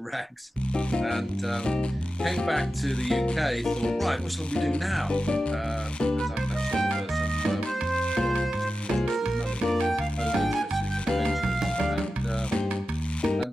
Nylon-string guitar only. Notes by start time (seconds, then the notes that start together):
0.74 C4 D#4 G4
0.92 C4 D#4 F4
1.65 C4 D#4 G4
2.19 C4 F4 G#4
2.37 C4 F4 G4
3.10 C4 F4 A#4
3.64 D4 F4 A#4
3.83 D4 F4 A#4
4.55 D4 F4 C5
5.09 D4 G4 B4
5.27 D4 G4 D5
6.00 D4 G4 B4
6.73 D#4 G4 C5
7.44 D#4 G4 C5
8.17 F4 G#4 C5
8.89 F4 G#4 C5
9.61 D4 F4 A#4
10.33 D4 F4 G#4
11.07 D4 G4 B4
11.78 D4 G4 D5
12.51 D#4 G4 C5
13.23 D#4 G4 A#4